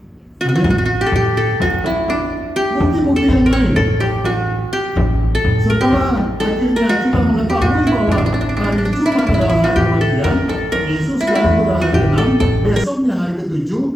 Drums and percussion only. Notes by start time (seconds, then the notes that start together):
0.64 frame drum, darbuka dum
1.12 frame drum, darbuka dum
1.37 darbuka ka
1.49 darbuka ka
1.60 frame drum, darbuka dum
1.84 darbuka tek, frame drum
2.08 darbuka tek, frame drum
2.80 darbuka dum, frame drum
3.28 frame drum, darbuka dum
3.53 darbuka ka
3.65 darbuka ka
3.76 frame drum, darbuka dum
4.01 darbuka tek, frame drum
4.24 darbuka tek, frame drum
4.97 frame drum, darbuka dum
5.44 frame drum, darbuka dum
5.69 darbuka ka
5.82 darbuka ka
5.92 frame drum, darbuka dum
6.17 darbuka tek, frame drum
6.41 darbuka tek, frame drum
7.13 frame drum, darbuka dum
7.61 frame drum, darbuka dum
7.85 darbuka ka
7.97 darbuka ka
8.08 darbuka dum, frame drum
8.33 darbuka tek, frame drum
8.57 darbuka tek, frame drum
8.81 darbuka ka
9.29 frame drum, darbuka dum
9.76 frame drum, darbuka dum
10.01 darbuka ka
10.13 darbuka ka
10.25 frame drum, darbuka dum
10.48 darbuka tek, frame drum
10.72 darbuka tek, frame drum
11.44 frame drum, darbuka dum
11.92 frame drum, darbuka dum
12.18 darbuka ka
12.30 darbuka ka
12.41 frame drum, darbuka dum
12.65 darbuka tek, frame drum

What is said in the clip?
Amin. Bukti-bukti yang lain. Setelah akhirnya kita mengetahui bahwa hari Jumat adalah hari kematian, Yesus dan itu adalah hari ke-6, besoknya hari ke-7,